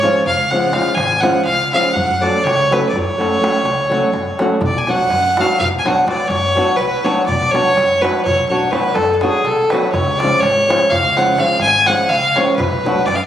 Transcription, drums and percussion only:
0.03 darbuka tek medium
0.27 darbuka dum medium
0.51 darbuka tek medium
0.73 darbuka tek medium
0.98 darbuka tek medium
1.23 darbuka tek medium
1.35 darbuka tek soft
1.46 darbuka tek medium
1.73 darbuka tek medium
1.96 darbuka dum medium
2.23 darbuka tek medium
2.47 darbuka tek medium
2.72 darbuka tek medium
2.85 darbuka tek soft
2.95 darbuka dum medium
3.09 darbuka tek soft
3.21 darbuka tek medium
3.44 darbuka tek medium
3.55 darbuka tek soft
3.65 darbuka tek medium
3.80 darbuka tek soft
3.92 darbuka tek medium
4.02 darbuka tek soft
4.13 darbuka tek medium
4.39 darbuka tek medium
4.50 darbuka tek soft
4.61 darbuka dum medium
4.87 darbuka tek medium
5.10 darbuka tek medium
5.37 darbuka tek medium
5.61 darbuka dum medium
5.86 darbuka tek medium
6.08 darbuka tek medium
6.31 darbuka tek medium
6.57 darbuka tek medium
6.68 darbuka tek soft
6.79 darbuka tek medium
7.06 darbuka tek medium
7.28 darbuka dum medium
7.55 darbuka tek medium
7.77 darbuka tek medium
8.04 darbuka tek medium
8.26 darbuka dum medium
8.73 darbuka tek medium
8.96 darbuka tek medium
9.21 darbuka tek medium
9.33 darbuka tek soft
9.45 darbuka tek medium
9.70 darbuka tek medium
9.93 darbuka dum medium
10.20 darbuka tek medium
10.43 darbuka tek medium
10.70 darbuka tek loud
10.92 darbuka dum loud
11.17 darbuka tek medium
11.38 darbuka tek medium
11.60 darbuka tek medium
11.86 darbuka tek medium
11.99 darbuka tek soft
12.10 darbuka tek medium
12.36 darbuka tek medium
12.60 darbuka dum loud
12.86 darbuka tek medium
12.97 darbuka tek soft
13.08 darbuka tek medium

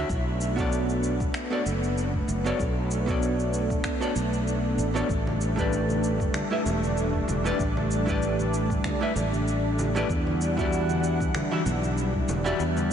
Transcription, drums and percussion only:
0.09 kick loud
0.09 shaker soft
0.41 shaker medium
0.58 kick loud
0.58 shaker soft
0.72 shaker soft
0.89 shaker soft
1.04 shaker medium
1.20 kick loud
1.20 shaker soft
1.34 finger snap medium
1.34 shaker soft
1.66 shaker medium
1.83 shaker soft
1.98 shaker soft
2.14 kick medium
2.29 shaker medium
2.46 shaker soft
2.59 kick loud
2.59 shaker soft
2.91 shaker medium
3.08 kick loud
3.08 shaker soft
3.22 shaker soft
3.40 shaker soft
3.54 shaker medium
3.70 kick loud
3.70 shaker soft
3.84 finger snap medium
3.84 kick medium
3.84 shaker soft
4.02 shaker soft
4.16 shaker medium
4.33 shaker soft
4.48 shaker soft
4.79 shaker medium
4.96 shaker soft
5.09 kick loud
5.09 shaker soft
5.27 high conga medium
5.41 shaker medium
5.57 kick loud
5.57 shaker soft
5.73 shaker soft
5.89 high conga medium
5.89 shaker soft
6.04 shaker medium
6.20 kick loud
6.20 shaker soft
6.34 finger snap medium
6.34 high conga medium
6.34 shaker soft
6.66 low conga medium
6.66 shaker medium
6.83 high conga medium
6.83 shaker soft
6.97 shaker soft
7.14 kick medium
7.28 high conga medium
7.28 shaker medium
7.46 shaker soft
7.59 kick loud
7.59 shaker soft
7.77 high conga medium
7.91 shaker medium
8.07 kick loud
8.07 shaker soft
8.22 shaker soft
8.39 high conga medium
8.39 shaker soft
8.54 shaker medium
8.70 kick medium
8.70 shaker soft
8.84 finger snap medium
8.84 kick medium
8.84 high conga medium
8.84 shaker soft
9.16 low conga medium
9.16 shaker medium
9.32 high conga medium
9.32 shaker soft
9.48 shaker soft
9.79 high conga medium
9.79 shaker medium
9.96 shaker soft
10.09 kick loud
10.09 shaker soft
10.27 high conga medium
10.41 shaker medium
10.58 kick loud
10.58 shaker soft
10.73 shaker soft
10.89 high conga medium
10.89 shaker soft
11.04 shaker medium
11.20 kick loud
11.20 shaker soft
11.34 finger snap medium
11.34 high conga medium
11.34 shaker soft
11.66 low conga medium
11.66 shaker medium
11.82 high conga medium
11.82 shaker soft
11.98 shaker soft
12.14 kick medium
12.29 high conga medium
12.29 shaker medium
12.46 shaker soft
12.60 shaker soft
12.77 high conga medium
12.77 shaker soft

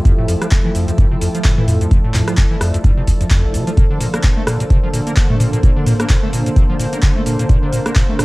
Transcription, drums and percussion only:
0.05 kick loud
0.05 closed hi-hat medium
0.05 cabasa soft
0.28 open hi-hat loud
0.28 cabasa medium
0.42 cross-stick medium
0.42 closed hi-hat medium
0.42 cabasa soft
0.51 kick loud
0.51 clap loud
0.51 closed hi-hat soft
0.51 cabasa soft
0.75 open hi-hat loud
0.75 cabasa medium
0.88 closed hi-hat medium
0.88 cabasa soft
0.98 kick loud
0.98 closed hi-hat medium
0.98 cabasa soft
1.21 open hi-hat loud
1.21 cabasa medium
1.35 closed hi-hat medium
1.35 cabasa soft
1.44 kick loud
1.44 clap loud
1.44 closed hi-hat soft
1.44 cabasa soft
1.58 mid tom loud
1.68 mid tom loud
1.68 open hi-hat loud
1.68 cabasa medium
1.81 closed hi-hat medium
1.81 cabasa soft
1.91 kick loud
1.91 closed hi-hat medium
1.91 cabasa soft
2.14 clap medium
2.14 mid tom medium
2.14 open hi-hat loud
2.14 cabasa medium
2.28 cross-stick medium
2.28 closed hi-hat medium
2.28 cabasa soft
2.37 kick loud
2.37 clap loud
2.37 closed hi-hat medium
2.37 cabasa soft
2.61 cross-stick medium
2.61 open hi-hat medium
2.61 cabasa medium
2.74 closed hi-hat medium
2.74 cabasa soft
2.84 kick loud
2.84 closed hi-hat medium
2.84 cabasa soft
3.07 kick medium
3.07 open hi-hat loud
3.07 cabasa medium
3.21 closed hi-hat medium
3.21 cabasa soft
3.30 kick loud
3.30 clap loud
3.30 closed hi-hat soft
3.30 cabasa soft
3.54 open hi-hat loud
3.54 cabasa medium
3.67 closed hi-hat medium
3.67 cabasa soft
3.77 kick loud
3.77 closed hi-hat medium
3.77 cabasa soft
4.00 open hi-hat loud
4.00 cabasa medium
4.14 cross-stick medium
4.14 closed hi-hat medium
4.14 cabasa soft
4.23 kick loud
4.23 clap loud
4.23 closed hi-hat medium
4.23 cabasa soft
4.47 cross-stick medium
4.47 open hi-hat medium
4.47 cabasa medium
4.60 closed hi-hat medium
4.60 cabasa soft
4.70 kick loud
4.70 closed hi-hat medium
4.70 cabasa soft
4.93 open hi-hat loud
4.93 cabasa medium
5.07 closed hi-hat medium
5.07 cabasa soft
5.16 kick loud
5.16 clap loud
5.16 closed hi-hat soft
5.16 cabasa soft
5.30 mid tom loud
5.40 mid tom loud
5.40 open hi-hat loud
5.40 cabasa medium
5.53 closed hi-hat medium
5.53 cabasa soft
5.63 kick loud
5.63 closed hi-hat medium
5.63 cabasa soft
5.87 mid tom medium
5.87 open hi-hat loud
5.87 cabasa medium
6.00 cross-stick medium
6.00 closed hi-hat medium
6.00 cabasa soft
6.09 kick loud
6.09 clap loud
6.09 closed hi-hat medium
6.09 cabasa soft
6.33 open hi-hat medium
6.33 cabasa medium
6.46 closed hi-hat medium
6.46 cabasa soft
6.56 kick loud
6.56 closed hi-hat medium
6.56 cabasa soft
6.80 open hi-hat loud
6.80 cabasa medium
6.93 closed hi-hat medium
6.93 cabasa soft
7.02 kick loud
7.02 clap loud
7.02 closed hi-hat medium
7.02 cabasa soft
7.26 open hi-hat loud
7.26 cabasa medium
7.39 closed hi-hat medium
7.39 cabasa soft
7.49 kick loud
7.49 closed hi-hat medium
7.49 cabasa soft
7.73 open hi-hat loud
7.73 cabasa medium
7.86 cross-stick medium
7.86 closed hi-hat medium
7.86 cabasa soft
7.95 kick loud
7.95 clap loud
7.95 closed hi-hat medium
7.95 cabasa soft
8.19 cross-stick medium
8.19 open hi-hat medium
8.19 cabasa medium

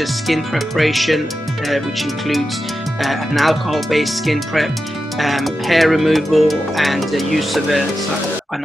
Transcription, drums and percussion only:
0.09 closed hi-hat soft
0.09 mid tom medium
0.26 closed hi-hat medium
0.53 mid tom medium
0.61 closed hi-hat medium
0.71 closed hi-hat soft
0.71 mid tom soft
0.78 mid tom medium
0.96 closed hi-hat medium
1.30 closed hi-hat medium
1.48 closed hi-hat soft
1.48 mid tom medium
1.65 closed hi-hat medium
2.00 closed hi-hat medium
2.09 closed hi-hat soft
2.34 closed hi-hat medium
2.69 closed hi-hat medium
2.86 closed hi-hat soft
2.86 mid tom medium
3.03 closed hi-hat medium
3.31 mid tom medium
3.38 closed hi-hat medium
3.48 closed hi-hat soft
3.48 mid tom soft
3.56 mid tom medium
3.83 closed hi-hat medium
4.08 closed hi-hat medium
4.25 closed hi-hat soft
4.25 mid tom medium
4.42 closed hi-hat medium
4.69 mid tom medium
4.77 closed hi-hat medium
4.87 closed hi-hat soft
5.12 closed hi-hat medium
5.39 closed hi-hat soft
5.46 closed hi-hat medium
5.64 closed hi-hat soft
5.81 closed hi-hat medium
6.15 snare loud
6.15 closed hi-hat medium
6.25 closed hi-hat soft
6.50 closed hi-hat medium
6.77 closed hi-hat soft
6.85 closed hi-hat medium
7.02 closed hi-hat soft
7.19 closed hi-hat medium
7.54 snare loud
7.54 closed hi-hat medium
7.64 closed hi-hat soft
7.89 closed hi-hat medium
8.16 closed hi-hat soft
8.24 closed hi-hat medium

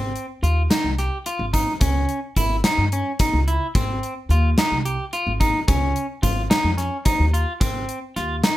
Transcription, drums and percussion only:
0.16 closed hi-hat soft
0.44 closed hi-hat medium
0.71 snare medium
0.71 closed hi-hat medium
0.98 snare soft
0.98 closed hi-hat medium
1.26 closed hi-hat medium
1.54 kick medium
1.54 closed hi-hat medium
1.81 kick medium
1.81 closed hi-hat medium
2.09 closed hi-hat medium
2.36 kick medium
2.36 closed hi-hat medium
2.64 snare medium
2.64 closed hi-hat medium
2.92 closed hi-hat medium
3.19 kick medium
3.19 closed hi-hat medium
3.48 closed hi-hat medium
3.75 kick medium
3.75 closed hi-hat medium
4.03 closed hi-hat medium
4.30 closed hi-hat medium
4.58 snare medium
4.58 closed hi-hat medium
4.85 closed hi-hat medium
5.13 closed hi-hat medium
5.41 kick medium
5.41 closed hi-hat medium
5.68 kick loud
5.68 closed hi-hat medium
5.96 closed hi-hat soft
6.23 kick medium
6.23 closed hi-hat medium
6.51 snare loud
6.51 closed hi-hat medium
6.78 snare soft
6.78 closed hi-hat medium
7.05 kick medium
7.05 closed hi-hat medium
7.34 closed hi-hat medium
7.61 kick loud
7.61 closed hi-hat medium
7.89 closed hi-hat medium
8.16 snare soft
8.16 closed hi-hat medium
8.44 snare loud
8.44 closed hi-hat medium

